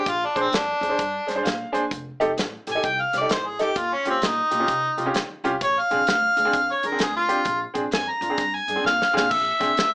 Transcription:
Already playing: G4
0.06 A#1 F4, kick, closed hi-hat
0.25 D4
0.35 A#1 D4 G#4 C5, kick, closed hi-hat
0.41 C4
0.52 F2 D4, snare, closed hi-hat
0.81 F2 G#4 C5, closed hi-hat
0.89 D4 G#4 C5
0.99 G2, kick, closed hi-hat
1.27 G2 G#4 C5, snare, closed hi-hat
1.35 D4 G#4 C5
1.43 A#2 F5, closed hi-hat
1.47 snare
1.72 D#2 D4 G#4 C5 G#5, closed hi-hat
1.91 F1, kick, closed hi-hat
2.20 F1 D#4 G4 A4, closed hi-hat
2.37 A1, snare, closed hi-hat
2.67 A1 G4 A4, snare, closed hi-hat
2.72 D#4 G4 G#5
2.76 A4
2.83 C2 G5, kick, closed hi-hat
3.01 F5
3.13 C2 G4 C5, snare, closed hi-hat
3.17 D#4 G4 D5
3.22 A4
3.29 A1 C5, snare, closed hi-hat
3.46 G#4
3.59 D#4 G4 A4, snare, closed hi-hat
3.76 D#2 F4, kick, closed hi-hat
3.94 C#4
4.05 D#2 C#4 F4 G4, closed hi-hat
4.10 C4
4.22 A#2 D#4, snare, closed hi-hat
4.51 A#2 F4 G4, closed hi-hat
4.60 C#4 F4 G4
4.68 C3, kick, closed hi-hat
4.97 C3 F4 G4, closed hi-hat
5.06 C#4 F4 G4
5.14 D#3, snare, closed hi-hat
5.44 C2 C#4 F4 G4, closed hi-hat
5.61 A#1 C#5, kick, closed hi-hat
5.79 F5
5.91 A#1 C4 D4 G#4, closed hi-hat
6.07 D2, snare, closed hi-hat
6.36 D2 D4 G#4, closed hi-hat
6.45 C4 D4 G#4
6.53 F2, kick, closed hi-hat
6.72 C#5
6.83 F2 D4 G#4 A#4, closed hi-hat
6.92 C4 D4 G#4
6.99 D2 G#4, snare, closed hi-hat
7.16 F4
7.28 C4 D4 G4, closed hi-hat
7.45 A#1, kick, closed hi-hat
7.74 A#1 C4 D4 G#4, kick, closed hi-hat
7.91 F2 G#5, snare, closed hi-hat
8.10 A#5
8.21 F2 D4 F4, closed hi-hat
8.29 C4 D4 G#4
8.38 G2, kick, snare, closed hi-hat
8.56 G#5
8.68 G2 D4 G#4, closed hi-hat
8.76 C4 D4 G#4
8.84 A#2 F5, snare
9.02 snare
9.13 A#2 C4 D4 G#4 F5, snare
9.31 A#1 E5, kick, crash
9.60 A#1 C4 D4 G#4, kick, snare, closed hi-hat
9.77 D2, snare, closed hi-hat

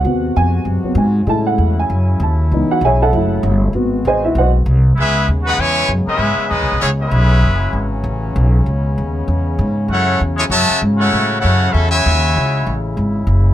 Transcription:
Already playing: F#5
0.04 D#2 C3 G#3 B3 C4 F#4
0.36 F2 G#5
0.65 F#2
0.83 F#3 B3 C4, muted upright bass stroke
0.95 G#2 G#5
1.26 A2 C#3 F#3 G#3 A3 C#4 E4 A5
1.47 F#5
1.58 E2
1.79 G#5
1.90 F#2
2.20 D#2 A5
2.51 C#2 C#3 E3 G#3 B3 D#4
2.69 F#4 F#5, muted upright bass stroke
2.81 B1 E5 G#5
2.85 G#4 C#5
3.02 A4 E5 F#5 A5
3.12 F#1 F#3 A3 E4
3.43 G1
3.73 G#1 G#3 B3 C4 F#4
4.05 A1 G#4 C5 D#5 G#5
4.25 E4 E5
4.35 B1 F#4 C5 F#5
4.39 D#5
4.66 C2
4.96 C#2 C#3 G#3 B3 C#4 E4
5.00 C#4 G#4 B4 E5
5.28 D#2
5.43 D#4 F#4 G#4 B4 F#5
5.56 E2 B2 E3 G#3 E4 B4 C#5 G#5
5.88 F#2
6.06 G#3 B3 C#4 E4 G#4 B4 E5, muted upright bass stroke
6.18 G#2
6.38 muted upright bass stroke
6.48 E2 G#3 B3 C#4 D#4 G#4 B4 D#5
6.62 C#2
6.72 B1
6.79 C#2 E3 G#3 B3 C#4 E4 G#4 C#5
6.99 G#3 B3 C#4 E4 G#4 B4 E5
7.11 B1
7.43 F#1 C#3 E3 F#3
7.73 G#1
8.04 A1
8.36 B1
8.66 C#2 G#3 B3
8.98 D#2
9.28 E2
9.59 G#2
9.88 F#2 F#3 A3 C#4 F#4 C#5 F#5
9.92 E4 A4
10.20 E2
10.36 G#3 E4 A4 C#5 G#5
10.50 F#2 C#3 E3 A3 F#4 C#5 E5 A5
10.70 muted upright bass stroke
10.82 G#2
10.97 A3 C#4 E4 F#4 A4 C#5 F#5
11.13 A2
11.40 F#2 A3 C#4 E4 F#4 A4 C#5 F#5
11.71 E2 A3 C#4 E4 F#4 A4 E5
11.90 C#3 G#3 E4 F#4 C#5 E5 G#5
12.06 D#2
12.36 C#2 G#3 E4
12.66 A1
12.97 G#1
13.27 F#1

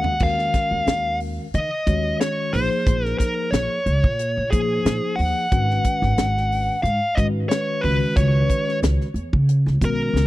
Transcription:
Already playing: D#2 D#3 G#3 C#4 F#4 A#4 F5 F#5
0.04 floor tom
0.20 D#2 D#3 G#3 C#4 F#4 A#4 F5, kick, crash
0.39 snare
0.54 kick, snare, closed hi-hat
0.71 D#2
0.87 D#2, snare, closed hi-hat
1.20 open hi-hat
1.54 D#3 D#5, closed hi-hat
1.87 D#2 D#3 G#3 C#4 F#4 C#5, kick, closed hi-hat
2.20 C#5, snare, closed hi-hat
2.53 A#1 F3 A#3 D#4 G#4 C5, open hi-hat
2.87 A#1, kick, closed hi-hat
3.05 A#4, snare
3.18 A#4, kick, snare, closed hi-hat
3.51 A#1 C#5, snare, closed hi-hat
3.86 C#2, closed hi-hat
4.04 A#2, kick
4.19 closed hi-hat
4.37 A#1
4.50 A#2 F3 A#3 D#4 G#4 C5, kick, closed hi-hat
4.85 A#2, snare, closed hi-hat
5.16 D#2 F#5, open hi-hat
5.52 G#1 D#3 G#3 C#4 F#4 B4, kick, closed hi-hat
5.71 snare
5.84 kick, closed hi-hat
6.02 G#1, snare
6.18 G#1, snare, closed hi-hat
6.37 snare
6.52 open hi-hat
6.83 G#2 F5, closed hi-hat
7.15 G#2 D#3 G#3 C#4 F#4 B4 D#5, kick, closed hi-hat
7.49 C#5, snare, closed hi-hat
7.81 C#2 D#3 G#3 C#4 F#4 B4, open hi-hat
8.16 C#2 C#5, kick, closed hi-hat
8.50 kick, closed hi-hat
8.69 snare
8.83 C#2, snare, closed hi-hat
9.01 snare
9.14 E2, closed hi-hat
9.33 C#3, kick
9.49 closed hi-hat
9.66 C#2, snare
9.81 B1 D#3 G#3 B3 C#4 F#4 A#4, kick, closed hi-hat
10.14 C#2, snare

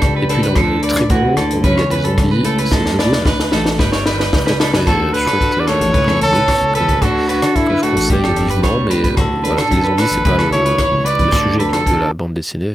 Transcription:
Already playing: G3 D4 G4 A4 B4
0.02 C#2, kick, cross-stick, closed hi-hat
0.16 B4
0.29 D4 A4 B4, closed hi-hat
0.43 B4, closed hi-hat
0.55 D2 D3 D4 A4, kick, cross-stick, closed hi-hat
0.83 B4 D5, closed hi-hat
0.97 cross-stick, closed hi-hat
1.10 D2 E3 F#4, kick, closed hi-hat
1.37 D2 D3 A4, cross-stick, closed hi-hat
1.51 closed hi-hat
1.64 C#2 C#3 C#4 B4, kick, closed hi-hat
1.77 C#5, cross-stick
1.91 B4, closed hi-hat
2.04 A4, closed hi-hat
2.18 C#2, kick, cross-stick, closed hi-hat
2.31 B4
2.44 A3 E4 A4, closed hi-hat
2.58 B4, closed hi-hat
2.71 D2 D3 A4, muted nylon-string guitar stroke, kick, snare
2.86 snare
2.99 B4 D5, snare
3.13 snare
3.25 D2 B4, kick, snare
3.40 snare
3.51 A1 A3 F#4 A4, snare
3.66 snare
3.78 G1 G3 G4 B4, kick, snare
3.92 C#5, snare
4.06 B4, snare
4.19 B4, snare
4.33 C#2, kick, snare
4.46 B4, snare
4.60 D4 A4 B4, snare
4.73 B4, snare
4.87 D2 D3 F#4 A4, kick, cross-stick, closed hi-hat
5.13 D4 B4, closed hi-hat
5.27 D3 A4, cross-stick, closed hi-hat
5.41 F#4, kick, closed hi-hat
5.54 B4
5.60 D5
5.67 A3 D4 A4 C#5, cross-stick, closed hi-hat
5.81 A1, closed hi-hat
5.93 C#2 C#3 A3 C#4 E4 B4, kick, closed hi-hat
6.07 A4, cross-stick
6.21 C#2 C#4 A4, closed hi-hat
6.34 B4, closed hi-hat
6.47 B2 C#5, kick, cross-stick, closed hi-hat
6.61 C#2
6.75 C#3 A4 B4, closed hi-hat
6.88 B4, kick, closed hi-hat
7.02 D2 D3 D4 F#4 A4, kick, cross-stick, closed hi-hat
7.29 D4 F#4 B4, closed hi-hat
7.42 D3 A4, cross-stick, closed hi-hat
7.56 D4 E4, kick, closed hi-hat
7.70 B4
7.82 A3 D4 F#4 A4, closed hi-hat
7.96 A1, closed hi-hat
8.09 G1 G3 D4 G4, kick, closed hi-hat
8.23 A4, cross-stick
8.36 G1 D4, closed hi-hat
8.50 B4, closed hi-hat
8.63 B4 C#5, kick, cross-stick, closed hi-hat
8.77 D2
8.90 D4 G4 B4, closed hi-hat
9.04 B4, kick, closed hi-hat
9.17 D2 D3 F#4 A4, muted clean electric guitar stroke, kick, cross-stick, closed hi-hat
9.44 D4 A4 B4, closed hi-hat
9.57 D3 A4, cross-stick, closed hi-hat
9.71 E3, kick, closed hi-hat
9.84 B4
9.97 D3 A4 B4, cross-stick, closed hi-hat
10.11 A1, closed hi-hat
10.25 C#2 C#3 E4 B4, kick, closed hi-hat
10.38 A4, cross-stick
10.51 C#2 E4 C#5, closed hi-hat
10.66 B4, closed hi-hat
10.78 B4 C#5, kick, cross-stick, closed hi-hat
10.92 C#2
11.05 E4 B4 D5, closed hi-hat
11.19 B4, kick, closed hi-hat
11.32 D2 D3 F#4 A4, kick, cross-stick, closed hi-hat
11.59 D4 A4 B4, closed hi-hat
11.72 D3 A4, cross-stick, closed hi-hat
11.86 E3, kick, closed hi-hat
12.00 muted clean electric guitar stroke

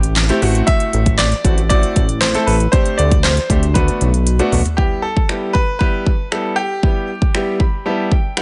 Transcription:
Already playing: A1 G4
0.03 closed hi-hat
0.16 snare, clap, closed hi-hat
0.29 A3 C4 E4 G4, closed hi-hat
0.42 A1 A3 C4 E4 F#4, open hi-hat
0.55 closed hi-hat
0.67 E5, kick, closed hi-hat
0.80 closed hi-hat
0.93 A1, closed hi-hat
1.06 kick, closed hi-hat
1.18 D5, snare, clap, closed hi-hat
1.32 closed hi-hat
1.45 A1 A3 C4 E4 F#4, kick, closed hi-hat
1.58 closed hi-hat
1.69 A3 C4 E4 F#4 D5, kick, closed hi-hat
1.83 closed hi-hat
1.96 A1, kick, closed hi-hat
2.09 closed hi-hat
2.21 C5, snare, clap, closed hi-hat
2.34 A3 C4 E4 A4, closed hi-hat
2.47 A1 B4, open hi-hat
2.60 closed hi-hat
2.72 A3 C4 D4 G4 C5, kick, closed hi-hat
2.86 closed hi-hat
2.98 D2 D5, closed hi-hat
3.11 kick, closed hi-hat
3.23 C5, snare, clap, closed hi-hat
3.37 closed hi-hat
3.50 D2 A3 C4 D4 G4, kick, closed hi-hat
3.63 closed hi-hat
3.74 A3 B3 D4 F#4 B4, kick, closed hi-hat, high tom
3.88 closed hi-hat
4.01 B1, closed hi-hat, mid tom
4.14 closed hi-hat
4.27 closed hi-hat
4.39 A3 B3 D4 F#4, closed hi-hat
4.52 B1, floor tom, open hi-hat
4.65 closed hi-hat, floor tom
4.77 G3 B3 E4 G4, kick
5.02 A4
5.17 kick
5.29 G3 B3 E4 G4, finger snap
5.53 B4, kick
5.79 G3 B3 E4 G4 B4, kick
6.07 kick
6.32 G3 B3 E4 A4, finger snap
6.56 G4
6.83 G3 B3 E4 G4, kick
7.22 kick
7.34 G3 B3 E4 G4, finger snap
7.60 B5, kick
7.86 G3 B3 E4 G4 A5
8.12 G5, kick
8.37 G3 B3 E4 G4 F#5, finger snap

